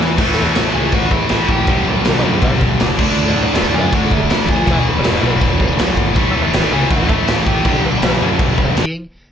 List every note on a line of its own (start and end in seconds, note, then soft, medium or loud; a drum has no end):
0.00 0.17 E2 loud
0.00 0.18 E3 loud
0.00 snare medium
0.18 0.33 A1 loud
0.18 0.54 A2 loud
0.18 0.55 E3 loud
0.18 0.55 A3 loud
0.18 kick loud
0.18 crash loud
0.18 crash medium
0.38 0.52 E2 loud
0.55 0.71 A1 loud
0.55 0.73 A2 medium
0.55 0.74 E3 loud
0.55 0.74 A3 medium
0.55 snare loud
0.55 crash medium
0.74 0.89 C#2 medium
0.74 0.92 A2 medium
0.74 0.92 E3 medium
0.74 0.93 A3 loud
0.74 0.93 G#4 medium
0.74 0.93 G#5 loud
0.92 1.07 A1 medium
0.92 1.29 A2 loud
0.92 1.29 E3 loud
0.92 1.30 A3 loud
0.92 1.11 F#4 medium
0.92 1.11 F#5 loud
0.92 kick loud
0.92 crash medium
1.11 1.26 A1 medium
1.11 1.47 E4 medium
1.11 1.48 E5 loud
1.11 kick medium
1.29 1.45 A1 loud
1.29 1.47 A2 medium
1.29 1.48 E3 loud
1.29 1.49 A3 loud
1.29 snare loud
1.29 crash medium
1.49 1.63 A#1 medium
1.49 1.67 A2 medium
1.49 1.67 E3 medium
1.49 1.67 A3 loud
1.49 1.84 G4 medium
1.49 1.84 G5 medium
1.49 kick loud
1.67 1.82 B1 medium
1.67 2.04 G2 loud
1.67 2.04 D3 loud
1.67 2.05 G3 loud
1.67 kick loud
1.67 crash medium
1.88 2.02 B1 loud
2.05 2.20 B1 loud
2.05 2.22 G2 medium
2.05 2.23 D3 loud
2.05 2.23 G3 loud
2.05 snare loud
2.05 crash medium
2.23 2.38 F#2 loud
2.23 2.40 G2 medium
2.23 2.41 D3 loud
2.23 2.42 G3 loud
2.42 2.57 B1 loud
2.42 2.78 G2 loud
2.42 2.79 D3 loud
2.42 2.79 G3 loud
2.42 kick loud
2.42 crash medium
2.61 2.76 B1 medium
2.61 kick medium
2.79 2.95 F#1 loud
2.79 2.97 G2 medium
2.79 2.97 D3 loud
2.79 2.98 G3 loud
2.79 snare loud
2.79 crash medium
2.98 3.14 D2 medium
2.98 3.17 D3 loud
2.98 3.17 A3 medium
2.98 3.17 D4 loud
2.98 kick loud
2.98 crash loud
3.17 3.32 D2 loud
3.17 3.55 D3 loud
3.17 3.55 A3 loud
3.17 3.56 D4 loud
3.17 crash medium
3.36 3.51 A2 loud
3.55 3.69 D2 medium
3.55 3.73 D3 medium
3.55 3.73 A3 loud
3.55 3.74 D4 medium
3.55 snare loud
3.55 crash medium
3.74 3.88 F#2 medium
3.74 3.91 D3 loud
3.74 3.92 A3 loud
3.74 3.93 D4 loud
3.74 3.92 G#4 medium
3.74 3.93 G#5 loud
3.92 4.07 D2 loud
3.92 4.29 D3 loud
3.92 4.30 A3 loud
3.92 4.30 D4 loud
3.92 4.11 F#4 medium
3.92 4.12 F#5 loud
3.92 kick loud
3.92 crash medium
4.11 4.25 D2 loud
4.11 4.46 E4 medium
4.11 4.50 E5 loud
4.11 kick medium
4.30 4.44 D2 loud
4.30 4.48 D3 loud
4.30 4.48 A3 loud
4.30 4.49 D4 loud
4.30 snare loud
4.30 crash medium
4.49 4.63 D2 medium
4.49 4.66 D3 medium
4.49 4.66 A3 medium
4.49 4.67 D4 medium
4.49 4.84 G#4 medium
4.49 4.84 G#5 medium
4.49 kick medium
4.67 4.81 E1 loud
4.67 5.03 E2 loud
4.67 5.04 B2 loud
4.67 5.05 E3 loud
4.67 kick loud
4.67 crash medium
4.86 5.00 E1 medium
5.04 5.19 E1 medium
5.04 5.21 E2 medium
5.04 5.22 B2 medium
5.04 5.23 E3 medium
5.04 snare loud
5.04 crash medium
5.22 5.37 B1 loud
5.22 5.40 E2 medium
5.22 5.40 B2 medium
5.22 5.41 E3 loud
5.41 5.56 E1 medium
5.41 5.76 E2 loud
5.41 5.77 B2 loud
5.41 5.78 E3 loud
5.41 kick loud
5.41 crash medium
5.60 5.74 E1 medium
5.60 kick medium
5.77 5.94 B1 loud
5.77 5.94 E2 medium
5.77 5.96 B2 loud
5.77 5.96 E3 loud
5.77 snare loud
5.77 crash medium
5.96 6.16 G#1 medium
5.96 6.14 E2 medium
5.96 6.14 B2 medium
5.96 6.14 E3 loud
5.96 kick medium
6.14 6.30 A1 loud
6.14 6.52 A2 loud
6.14 6.52 E3 loud
6.14 6.53 A3 loud
6.14 kick loud
6.14 crash medium
6.35 6.49 E2 medium
6.53 6.68 A1 medium
6.53 6.70 A2 medium
6.53 6.71 E3 medium
6.53 6.71 A3 loud
6.53 snare loud
6.53 crash medium
6.71 6.86 C#2 medium
6.71 6.89 A2 medium
6.71 6.90 E3 medium
6.71 6.90 A3 loud
6.71 6.90 G#4 medium
6.71 6.90 G#5 loud
6.75 7.66 A2 medium
6.88 7.05 A1 loud
6.88 7.25 A2 loud
6.88 7.26 E3 loud
6.88 7.26 A3 loud
6.88 7.08 F#4 medium
6.88 7.07 F#5 loud
6.88 kick loud
6.88 crash medium
7.07 7.24 A1 loud
7.07 7.44 E4 medium
7.07 7.44 E5 loud
7.07 kick medium
7.26 7.42 A1 loud
7.26 7.45 A2 medium
7.26 7.45 E3 medium
7.26 7.46 A3 loud
7.26 snare loud
7.26 crash medium
7.44 7.61 A1 medium
7.44 7.64 A2 medium
7.44 7.64 E3 medium
7.44 7.64 A3 medium
7.44 7.82 G4 medium
7.44 7.80 G5 medium
7.44 kick loud
7.65 7.80 B1 loud
7.65 8.01 G2 loud
7.65 8.02 D3 loud
7.65 8.02 G3 loud
7.65 kick loud
7.65 crash medium
7.84 7.98 B1 loud
8.02 8.17 B1 loud
8.02 8.19 G2 medium
8.02 8.20 D3 medium
8.02 8.20 G3 medium
8.02 snare loud
8.02 crash medium
8.20 8.36 F#2 loud
8.20 8.38 G2 medium
8.20 8.38 D3 medium
8.20 8.39 G3 medium
8.39 8.54 B1 loud
8.39 8.75 G2 loud
8.39 8.75 D3 loud
8.39 8.76 G3 loud
8.39 kick loud
8.39 crash medium
8.58 8.73 B1 loud
8.58 kick medium
8.76 8.86 E2 loud
8.76 8.86 G2 loud
8.76 8.86 D3 loud
8.76 8.86 G3 loud
8.76 snare loud
8.76 crash medium